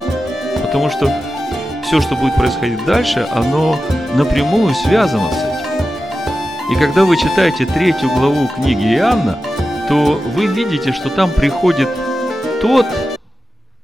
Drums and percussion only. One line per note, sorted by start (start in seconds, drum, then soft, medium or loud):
0.08 bodhran medium
0.26 bodhran soft
0.56 bodhran medium
0.73 bodhran soft
0.89 bodhran medium
1.04 bodhran medium
1.21 bodhran soft
1.52 bodhran medium
1.69 bodhran soft
1.83 bodhran medium
1.99 bodhran medium
2.17 bodhran soft
2.47 bodhran medium
2.64 bodhran soft
2.79 bodhran medium
2.93 bodhran medium
3.11 bodhran soft
3.42 bodhran medium
3.58 bodhran soft
3.73 bodhran medium
3.90 bodhran medium
4.08 bodhran soft
4.38 bodhran medium
4.55 bodhran soft
4.69 bodhran medium
4.85 bodhran medium
5.03 bodhran soft
5.32 bodhran medium
5.50 bodhran soft
5.64 bodhran medium
5.79 bodhran loud
5.98 bodhran soft
6.12 bodhran medium
6.27 bodhran loud
6.45 bodhran soft
6.59 bodhran medium
6.75 bodhran medium
6.92 bodhran soft
7.22 bodhran loud
7.39 bodhran soft
7.54 bodhran medium
7.69 bodhran medium
7.87 bodhran soft
8.17 bodhran medium
8.35 bodhran soft
8.50 bodhran medium
8.66 bodhran loud
8.82 bodhran soft
9.12 bodhran loud
9.29 bodhran soft
9.44 bodhran medium
9.59 bodhran loud
9.76 bodhran soft
9.91 bodhran medium
10.07 bodhran medium
10.24 bodhran soft
10.38 bodhran medium